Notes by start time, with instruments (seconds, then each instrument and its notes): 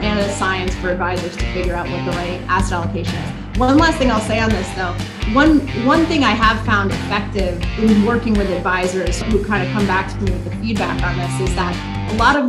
Already playing: fingered electric bass F2, overdriven electric guitar F3
0.19 fingered electric bass G1, overdriven electric guitar G2, snare, open hi-hat
0.67 fingered electric bass G1, overdriven electric guitar G2, kick, open hi-hat
0.91 fingered electric bass G1, overdriven electric guitar G2
1.16 snare, open hi-hat
1.39 fingered electric bass A#1, overdriven electric guitar A#2, kick
1.62 fingered electric bass G1, overdriven electric guitar G2, kick, open hi-hat
1.87 fingered electric bass C2, overdriven electric guitar C3
2.11 fingered electric bass G1, overdriven electric guitar G2, snare, open hi-hat
2.35 fingered electric bass G1, overdriven electric guitar G2
2.59 fingered electric bass G1, overdriven electric guitar G2, kick, open hi-hat
2.83 fingered electric bass G1, overdriven electric guitar G2
3.06 fingered electric bass F1, overdriven electric guitar F2, snare, open hi-hat
3.31 fingered electric bass G1, overdriven electric guitar G2
3.55 fingered electric bass G1, overdriven electric guitar G2, kick, open hi-hat
3.79 fingered electric bass A#1, overdriven electric guitar A#2, kick
4.02 fingered electric bass G1, overdriven electric guitar G2, kick
4.16 snare
4.26 fingered electric bass G1, overdriven electric guitar G2, mid tom
4.38 floor tom
4.50 fingered electric bass G1, overdriven electric guitar G2, kick, open hi-hat, crash
4.74 fingered electric bass G1, overdriven electric guitar G2
4.98 snare, open hi-hat
5.22 fingered electric bass A#1, overdriven electric guitar A#2, kick
5.45 fingered electric bass G1, overdriven electric guitar G2, kick, open hi-hat
5.69 fingered electric bass C2, overdriven electric guitar C3
5.93 fingered electric bass G1, overdriven electric guitar G2, snare, open hi-hat
6.17 fingered electric bass G1, overdriven electric guitar G2
6.42 fingered electric bass G1, overdriven electric guitar G2, kick, open hi-hat
6.66 fingered electric bass G1, overdriven electric guitar G2
6.90 fingered electric bass F1, overdriven electric guitar F2, snare, open hi-hat
7.15 fingered electric bass G1, overdriven electric guitar G2
7.39 fingered electric bass G1, overdriven electric guitar G2, kick, open hi-hat
7.62 fingered electric bass A#1, overdriven electric guitar A#2, kick
7.87 fingered electric bass G1, overdriven electric guitar G2, snare, open hi-hat
8.12 fingered electric bass G1, overdriven electric guitar G2
8.35 fingered electric bass G1, overdriven electric guitar G2, kick, open hi-hat
8.59 fingered electric bass G1, overdriven electric guitar G2
8.83 snare, open hi-hat
9.07 fingered electric bass A#1, overdriven electric guitar A#2, kick
9.31 fingered electric bass G1, overdriven electric guitar G2, kick, open hi-hat
9.55 fingered electric bass C2, overdriven electric guitar C3
9.79 fingered electric bass G1, overdriven electric guitar G2, snare, open hi-hat
10.03 fingered electric bass G1, overdriven electric guitar G2
10.27 fingered electric bass G1, overdriven electric guitar G2, kick, open hi-hat
10.51 fingered electric bass G1, overdriven electric guitar G2
10.74 fingered electric bass F1, overdriven electric guitar F2, snare, open hi-hat
10.99 fingered electric bass C2, overdriven electric guitar C3, kick
11.23 open hi-hat
11.47 fingered electric bass F2, overdriven electric guitar F3, kick
11.70 fingered electric bass G1, overdriven electric guitar G2, snare
11.95 mid tom
12.08 snare
12.18 fingered electric bass G1, overdriven electric guitar G2 D3, kick, crash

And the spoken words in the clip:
and a science for advisors to figure out what the right asset allocation is. One last thing I'll say on this though, one one thing i have found effective in working with advisors who kind of come back to me with the feedback on this is that a lot of